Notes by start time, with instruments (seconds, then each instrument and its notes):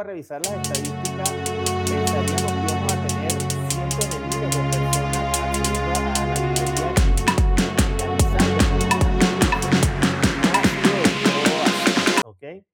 0.44 string section F#2 C#3 A3 F#4, closed hi-hat
0.64 closed hi-hat
0.75 closed hi-hat
0.85 closed hi-hat
1.05 closed hi-hat
1.26 closed hi-hat
1.46 closed hi-hat
1.66 closed hi-hat
1.87 closed hi-hat
2.07 closed hi-hat
2.28 closed hi-hat
2.38 closed hi-hat
2.48 closed hi-hat
2.68 closed hi-hat
2.89 closed hi-hat
3.09 closed hi-hat
3.30 closed hi-hat
3.40 closed hi-hat
3.50 closed hi-hat
3.70 string section C#2 G#3 F4, closed hi-hat
3.91 closed hi-hat
4.01 closed hi-hat
4.11 closed hi-hat
4.32 closed hi-hat
4.52 closed hi-hat
4.73 closed hi-hat
4.93 closed hi-hat
5.13 closed hi-hat
5.34 closed hi-hat
5.54 closed hi-hat
5.64 closed hi-hat
5.75 closed hi-hat
5.95 closed hi-hat
6.15 closed hi-hat, swell
6.36 closed hi-hat
6.56 closed hi-hat
6.67 closed hi-hat
6.77 closed hi-hat
6.97 string section F#2 C#3 A3 F#4, kick, snare, closed hi-hat, riser
7.17 closed hi-hat
7.28 snare, closed hi-hat, low woodblock
7.38 kick, closed hi-hat
7.58 snare, closed hi-hat
7.79 kick, snare, closed hi-hat
7.99 closed hi-hat
8.19 kick, closed hi-hat
8.40 snare, closed hi-hat
8.60 kick, snare, closed hi-hat
8.81 closed hi-hat
8.91 closed hi-hat, low woodblock
9.01 kick, closed hi-hat
9.22 snare, closed hi-hat
9.42 kick, snare, closed hi-hat
9.52 low woodblock
9.62 closed hi-hat
9.73 snare
9.83 kick, closed hi-hat
10.03 snare, closed hi-hat
10.24 string section C#2 G#3 F4, kick, snare, closed hi-hat
10.44 snare, closed hi-hat
10.54 closed hi-hat, low woodblock
10.64 kick, snare, closed hi-hat
10.85 snare, closed hi-hat
11.05 kick, snare, closed hi-hat
11.26 snare, closed hi-hat
11.46 kick, snare, closed hi-hat
11.66 snare, closed hi-hat
11.87 kick, snare, closed hi-hat
11.97 snare
12.07 snare, closed hi-hat
12.18 snare, closed hi-hat, low woodblock